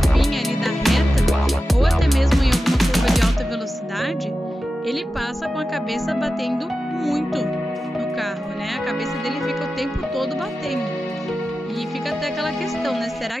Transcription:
Already playing: C#3 E3 G#3 E4
0.03 C#2, kick, closed hi-hat
0.24 closed hi-hat
0.45 closed hi-hat
0.66 cross-stick
0.87 C#2, snare, closed hi-hat
0.97 cross-stick
1.18 closed hi-hat
1.28 C#2, closed hi-hat
1.49 open hi-hat
1.70 kick, closed hi-hat
1.80 E2
1.91 closed hi-hat
2.01 C#2
2.12 closed hi-hat
2.32 kick, cross-stick, snare
2.43 B1
2.53 snare, closed hi-hat
2.67 snare
2.74 kick
2.81 snare, closed hi-hat
2.95 G#1, snare, closed hi-hat
3.09 snare
3.16 kick, open hi-hat
3.23 snare, closed hi-hat
3.37 D#3 F#3 A#3 F#4 D#5, closed hi-hat, crash
3.57 closed hi-hat
3.78 closed hi-hat
3.99 C#5
4.20 closed hi-hat
4.51 closed hi-hat
4.62 A#4, closed hi-hat
4.82 closed hi-hat
5.03 E3 G#3 B3 G#4, closed hi-hat
5.24 closed hi-hat
5.45 D#5, closed hi-hat
5.87 closed hi-hat
6.07 E5
6.18 closed hi-hat
6.28 closed hi-hat
6.49 closed hi-hat
6.70 D#3 F#3 F#4 F#5, closed hi-hat
6.91 closed hi-hat
7.12 closed hi-hat
7.32 D#5
7.53 closed hi-hat
7.84 closed hi-hat
7.95 D#5, closed hi-hat
8.16 closed hi-hat
8.37 E3 G#3 C#4 G#4, closed hi-hat
8.57 closed hi-hat
8.78 B4, closed hi-hat
9.20 closed hi-hat
9.41 B4
9.51 closed hi-hat
9.62 closed hi-hat
9.82 closed hi-hat
10.03 D#3 F#3 A#3 F#4 D#5, closed hi-hat
10.24 closed hi-hat
10.45 closed hi-hat
10.66 C#5
10.87 closed hi-hat
11.18 closed hi-hat
11.28 A#4, closed hi-hat
11.49 closed hi-hat
11.70 E3 G#3 B3 G#4, closed hi-hat
11.91 closed hi-hat
12.12 D#5, closed hi-hat
12.53 closed hi-hat
12.74 E5
12.85 closed hi-hat
12.95 closed hi-hat
13.16 closed hi-hat

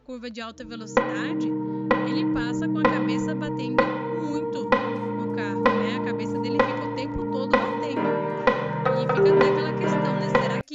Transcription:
0.50 C3 G3 D#4 A#4
0.97 cross-stick
1.91 cross-stick
2.85 cross-stick
3.78 cross-stick
4.25 A#2 G#3 D4
4.72 cross-stick
5.66 cross-stick
6.59 cross-stick
7.53 cross-stick
7.97 D#3 G3
8.01 C3 D#3 G3 A#3 D4
8.47 cross-stick
8.85 C5, low woodblock
9.09 low woodblock
9.17 G4
9.29 D#3 G3
9.34 A#3 D4
9.41 cross-stick
9.84 D#3 G3
9.88 A#3 C5
9.92 D4
10.35 cross-stick

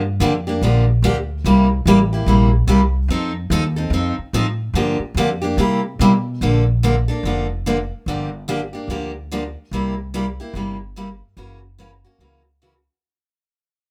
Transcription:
Already playing: G2
0.20 F2 D3 F3 A#3 D4 G4
0.47 A#3 D4 G4
0.62 A#1 D3 F3 A#3 D4 G4
1.02 D2 D3 F3 A#3 D4 G4
1.44 C2 C3 G3 A#3 E4 G4
1.86 A1 C3 G3 A#3 E4 G4
2.13 A#3 E4 G4
2.26 A#1 C3 G3 A#3 E4 G4
2.67 C2 C3 G3 A#3 E4 G4
3.08 F2 F3 C4 D#4 A4
3.50 D#2 F3 C4 D#4 A4
3.76 C4 D#4 A4
3.90 F2 F3 C4 D#4 A4
4.18 muted upright bass stroke
4.33 A2 F3 C4 D#4 A4
4.74 G2 D3 F3 A#3 D4 G4
4.99 muted upright bass stroke
5.14 F2 D3 F3 A#3 D4 G4
5.42 A#3 D4 G4
5.57 C3 G3 A#3 E4 G4
5.99 B2 C3 G3 A#3 E4 G4
6.41 A#1 D3 F3 A#3 D4 A4
6.83 D3 F3 A#3 D4 A4
7.08 A#3 D4 A4
7.23 F1 D3 F3 A#3 D4 A4
7.66 D3 F3 A#3 D4 A4
8.06 G1 D3 F3 A#3 D4 G4
8.48 D3 F3 A#3 D4 G4
8.73 A#3 D4 G4
8.88 D2 D3 F3 A#3 D4 G4
9.31 D3 F3 A#3 D4 G4
9.71 C2 C3 G3 A#3 E4 G4
10.14 C3 G3 A#3 E4 G4
10.40 A#3 E4 G4
10.54 G1 C3 G3 A#3 E4 G4
10.96 C3 G3 A#3 E4 G4
11.37 F#1 C#3 E3 A#3 C#4 F#4
11.78 C#3 E3 A#3 C#4 F#4
12.05 A#3 C#4 F#4
12.19 C#2 C#3 E3 A#3 C#4 F#4
12.62 C#3 E3 A#3 C#4 F#4

